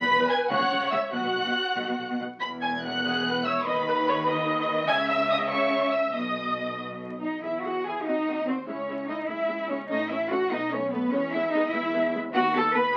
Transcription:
Already playing: viola section B4, violin section B5 B6
0.09 double bass section E1, cello section E2
0.19 cello section E2
0.29 violin section G#5 G#6
0.50 double bass section C#2, cello section C#3, viola section C#5, violin section F#5 F#6
0.60 cello section C#3
0.71 double bass section C#2, cello section C#3
0.81 cello section C#3
0.92 double bass section C#2, cello section C#3, violin section E5 E6
1.13 double bass section B1, cello section B2, viola section F#4, violin section F#5 F#6
1.24 cello section B2
1.35 double bass section B1, cello section B2
1.45 cello section B2
1.77 double bass section B1, cello section B2
1.88 cello section B2
1.98 double bass section B1, cello section B2
2.10 cello section B2
2.20 double bass section B1, cello section B2
2.40 double bass section E1, cello section E2, violin section B5 B6
2.62 violin section G#5 G#6
2.83 violin section F#5 F#6
3.05 viola section G#4
3.26 viola section B4
3.45 viola section C#5, violin section E5 E6
3.65 double bass section D#2, cello section D#3, violin section B4 B5, viola section D#5
3.87 viola section B4
4.08 viola section C#5
4.28 viola section D#5
4.88 double bass section C#2, cello section C#3, viola section E5, violin section G#5 G#6
5.09 violin section E5 E6
5.29 violin section D#5 D#6
5.50 violin section C#5 C#6, viola section E5
5.93 violin section E5 E6
6.14 double bass section B1, cello section B2, viola section D#5, violin section D#5 D#6
7.22 cello section D#4, violin section D#5
7.43 double bass section E2, cello section E4, viola section E4 G#4, violin section E5
7.63 viola section E4 G#4, cello section F#4, violin section F#5
7.85 viola section E4 G#4, cello section G#4, violin section G#5
8.05 double bass section D#2, viola section C4 F#4, cello section D#4, violin section D#5
8.27 viola section C4 F#4
8.46 cello section C4, viola section C4 F#4, violin section C5
8.67 double bass section C#2, viola section G#3 E4, cello section C#4, violin section C#5
8.88 viola section G#3 E4
9.08 viola section G#3 E4, cello section D#4, violin section D#5
9.28 double bass section C#2, viola section G#3 E4, cello section E4, violin section E5
9.49 viola section G#3 E4
9.69 viola section G#3 E4, cello section C#4, violin section C#5
9.90 double bass section A1, viola section A3 C#4, cello section D#4, violin section D#5
10.09 viola section A3 C#4, cello section E4, violin section E5
10.30 viola section A3 C#4, cello section F#4, violin section F#5
10.50 double bass section B1, viola section A3 B3, cello section D#4, violin section D#5
10.71 viola section A3 B3, cello section C#4, violin section C#5
10.92 viola section A3 B3, cello section B3, violin section B4
11.12 double bass section E2, viola section G#3 B3, cello section C#4, violin section C#5
11.33 viola section G#3 B3, cello section E4, violin section E5
11.53 viola section G#3 B3, cello section D#4, violin section D#5
11.73 double bass section E2, viola section G#3 B3, cello section E4, violin section E5
11.94 viola section G#3 B3
12.15 viola section G#3 B3
12.33 double bass section D#2, viola section B3, cello section F#4, violin section F#5
12.54 viola section B3, cello section A4, violin section A5
12.75 viola section B3, cello section B4, violin section B5

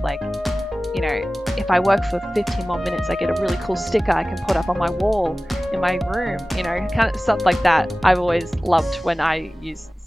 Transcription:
Already playing: analog synth bass G#1, synth stab G#4 A#4, soft synth lead D#5
0.09 closed hi-hat
0.21 analog synth bass G#2, synth stab C4 G#4 C5
0.34 closed hi-hat
0.46 analog synth bass G#1, kick, snare, clap
0.59 closed hi-hat
0.71 analog synth bass A1, synth stab C4 G#4 A#4, soft synth lead A#4
0.84 closed hi-hat
0.97 analog synth bass A#1, ambient pad C#3 A#3 F4, kick
1.09 closed hi-hat
1.22 analog synth bass A#2, synth stab C#4 F4 A#4, soft synth lead C5
1.35 closed hi-hat
1.47 analog synth bass A#1, soft synth lead C#5, kick, snare, clap
1.60 closed hi-hat
1.72 analog synth bass A#2, synth stab C#4 F4 A#4, soft synth lead F5
1.85 analog synth bass A#2, closed hi-hat
1.98 analog synth bass A#1, kick
2.10 closed hi-hat
2.23 analog synth bass A#2, synth stab C#4 F4 C5
2.36 closed hi-hat
2.48 analog synth bass D#1, kick, snare, clap
2.61 closed hi-hat
2.73 analog synth bass E1, synth stab C#4 F4 A#4, soft synth lead D#5
2.86 closed hi-hat
2.99 analog synth bass F1, ambient pad C3 G#3, kick
3.11 closed hi-hat
3.23 analog synth bass F2, synth stab C4 F4 G#4
3.36 closed hi-hat
3.49 analog synth bass F1, soft synth lead F5, kick, snare, clap
3.62 closed hi-hat
3.74 analog synth bass F2, synth stab C4 F4 G#4
3.87 analog synth bass F2, closed hi-hat
3.99 analog synth bass F1, soft synth lead G#5, kick
4.12 closed hi-hat
4.24 analog synth bass F2, synth stab C4 F4 A#4
4.37 closed hi-hat
4.49 analog synth bass C2, kick, snare, clap
4.63 closed hi-hat
4.75 analog synth bass C#2, ambient pad C#3 D#4, synth stab C#4 D#4 G#4, soft synth lead C5
4.88 closed hi-hat
5.00 kick
5.13 closed hi-hat
5.25 analog synth bass C#3, synth stab C#4 D#4 G#4
5.38 closed hi-hat
5.51 analog synth bass C#2, soft synth lead C#5, kick, snare, clap
5.63 closed hi-hat
5.76 analog synth bass C#3, synth stab C#4 D#4 A#4
5.88 analog synth bass C#3, closed hi-hat
6.01 analog synth bass C#2, soft synth lead F5, kick
6.14 closed hi-hat
6.26 analog synth bass C#3, synth stab C#4 D#4 A#4
6.39 closed hi-hat
6.51 analog synth bass G1, soft synth lead D#5, kick, snare, clap
6.64 closed hi-hat
6.76 analog synth bass G#1, ambient pad C3, synth stab C4 D#4 G#4
6.89 closed hi-hat
7.02 soft synth lead C5, kick
7.14 closed hi-hat
7.27 analog synth bass G#2, synth stab C4 D#4 G#4
7.40 closed hi-hat
7.52 analog synth bass G#1, kick, snare, clap
7.65 closed hi-hat
7.77 analog synth bass G#2, synth stab C4 D#4 G#4
7.90 analog synth bass G#2, closed hi-hat
8.03 analog synth bass G#1, kick, high tom
8.15 closed hi-hat
8.28 analog synth bass G#2, synth stab C4 D#4 G#4, mid tom
8.41 closed hi-hat
8.53 analog synth bass G#1, kick, mid tom
8.66 closed hi-hat, mid tom
8.78 analog synth bass A#1, synth stab C#4 F4 A#4, soft synth lead C#5, kick, crash

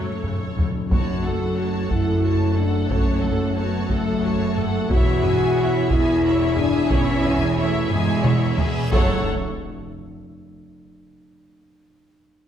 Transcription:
Already playing: trombone section C#3 A3, viola section F#3 A4, french horn section C#4 F#4, violin section C#5
0.01 timpani F#2
0.09 timpani F#2
0.17 timpani F#2
0.23 double bass section F#2, timpani F#2, viola section C#3, taiko low-mid
0.32 timpani F#2
0.38 timpani F#2
0.47 timpani F#2
0.54 timpani F#2, double bass section F#2, viola section C#3
0.58 timpani F#2, taiko low
0.69 timpani F#2
0.78 timpani F#2
0.88 double bass section F#1, timpani F#2, cello section F#2, trombone section F#3 A3, french horn section F#4, viola section F#4, violin section C#5 A5, taiko
1.24 viola section A4, violin section A4 F#5
1.57 viola section F#4, violin section C#5 A5
1.89 double bass section F#1, cello section F#2, french horn section E4, violin section A4 F#5, viola section A4, taiko
2.22 viola section F#4, violin section C#5 A5
2.54 french horn section D4, violin section A4 F#5, viola section A4
2.89 double bass section F#1, cello section F#2, french horn section C#4, viola section F#4, violin section C#5 A5, taiko
3.21 violin section A4 F#5, viola section A4, taiko low-mid
3.56 french horn section B3, viola section F#4, violin section C#5 A5
3.88 double bass section F#1, cello section F#2, french horn section A3, viola section A4, violin section A4 F#5, taiko
4.21 viola section F#4, violin section C#5 A5
4.56 violin section A4 F#5, viola section A4, taiko low-mid
4.89 double bass section E1, cello section E2, trombone section E3 E4, viola section E4, french horn section F#4, violin section C#5, taiko
4.93 violin section E5
5.22 viola section G#4, violin section E5 G#5, taiko low-mid
5.57 viola section E4, violin section C#5 E5
5.90 double bass section E1, cello section E2, french horn section E4, viola section G#4, violin section E5 G#5, taiko
6.22 viola section E4, violin section C#5 E5
6.55 french horn section D4, viola section G#4, violin section E5 G#5, taiko low-mid
6.88 double bass section E1, cello section E2, french horn section C#4, viola section E4, violin section C#5 E5, taiko, reverse cymbal
7.22 viola section G#4, violin section E5 G#5, taiko low-mid
7.55 french horn section A3, viola section E4, violin section C#5 E5
7.88 double bass section E1, cello section E2, french horn section G#3, viola section G#4, violin section E5 G#5, taiko low-mid
8.22 viola section E4, violin section C#5 E5, taiko mid
8.57 viola section G#4, violin section E5 G#5, taiko low
8.90 double bass section F#1, timpani F#2, cello section F#2, trombone section C#3 A3, french horn section F#3, viola section A4, violin section C#5 F#5, taiko, impact

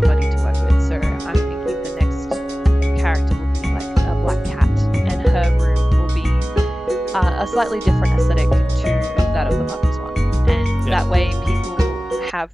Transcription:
Already playing: ukulele D#4 F#4, harmonium F#4
0.02 upright bass C#2, harmonium C#3 C#4 G#4, ukulele G#4, felt piano A#4, kick, shaker
0.21 closed hi-hat, claves
0.37 shaker
0.54 closed hi-hat, shaker
0.70 ukulele C#4, kick, shaker
1.02 upright bass C#2, ukulele C#4, claves, shaker
1.20 closed hi-hat, shaker
1.34 felt piano G#4, ukulele G#4, kick, cross-stick, shaker
1.66 ukulele F#4, felt piano B4, shaker
1.84 closed hi-hat, shaker
2.01 ukulele C#4, kick, shaker
2.31 ukulele C#4, felt piano C#5, shaker
2.49 closed hi-hat, shaker
2.65 upright bass C#2, ukulele G#4, kick, shaker
2.82 closed hi-hat, claves
2.98 shaker
3.15 closed hi-hat
3.31 ukulele C#4, kick, shaker
3.54 closed hi-hat
3.63 upright bass C#2, ukulele C#4, claves, shaker
3.80 closed hi-hat, shaker
3.96 upright bass G#1, ukulele G#4, kick, cross-stick, shaker
4.27 ukulele F#4, felt piano C#5, shaker
4.45 upright bass C#2, closed hi-hat, shaker
4.61 upright bass G#1, ukulele C#4, kick, shaker
4.94 upright bass F#2, ukulele C#4, claves, shaker
5.09 upright bass C#2, closed hi-hat, shaker
5.25 upright bass B1, harmonium B3, ukulele G#4, felt piano B4, glockenspiel F#6, kick, shaker
5.29 harmonium G#3 D#4
5.43 closed hi-hat, claves
5.59 glockenspiel C#6, shaker
5.76 glockenspiel C#6, closed hi-hat, shaker
5.92 ukulele D#4, kick, shaker
6.08 glockenspiel F#6, closed hi-hat
6.24 upright bass B1, ukulele D#4, claves, shaker
6.41 glockenspiel C#6, closed hi-hat, shaker
6.56 felt piano G#4, ukulele G#4, glockenspiel C#6, kick, cross-stick, shaker
6.87 ukulele F#4, felt piano B4, glockenspiel F#6, shaker
7.08 closed hi-hat, shaker
7.22 ukulele D#4, glockenspiel C#6, kick, shaker
7.39 glockenspiel C#6
7.53 ukulele D#4, felt piano A#4, shaker
7.59 shaker
7.64 shaker
7.68 shaker
7.72 glockenspiel F#6
7.81 closed hi-hat
7.87 upright bass B1, ukulele G#4, kick, shaker
8.04 glockenspiel C#6, closed hi-hat, claves
8.18 felt piano B4, glockenspiel C#6, shaker
8.38 closed hi-hat, shaker
8.52 ukulele D#4, felt piano C#5, glockenspiel F#6, kick, shaker
8.69 closed hi-hat
8.84 upright bass B1, ukulele D#4, felt piano D#5, glockenspiel C#6, claves, shaker
9.02 glockenspiel C#6, closed hi-hat, shaker
9.17 upright bass F#1, ukulele G#4, felt piano D#5, kick, cross-stick, shaker
9.34 glockenspiel F#6
9.49 upright bass D#2, ukulele F#4, felt piano B4, shaker
9.67 glockenspiel C#6, closed hi-hat, shaker
9.83 ukulele D#4, glockenspiel C#6, kick, shaker
10.16 upright bass F#1, ukulele D#4, glockenspiel F#6, claves, shaker
10.32 upright bass B1, closed hi-hat, shaker
10.47 upright bass F#1, harmonium F#3 C#4 A#5, felt piano A#4, ukulele A#4, glockenspiel C#6, kick, shaker
10.64 glockenspiel C#6, closed hi-hat, claves
10.82 shaker
10.96 glockenspiel F#6, closed hi-hat, shaker
11.14 ukulele F4, kick, shaker
11.28 glockenspiel C#6, closed hi-hat
11.45 upright bass F#1, ukulele F4, glockenspiel C#6, claves, shaker
11.50 claves
11.53 claves, shaker
11.56 claves
11.58 claves
11.63 closed hi-hat
11.77 felt piano F#4, ukulele A#4, glockenspiel F#6, kick, cross-stick, shaker
12.10 ukulele F#4, felt piano B4, glockenspiel C#6, shaker
12.26 glockenspiel C#6

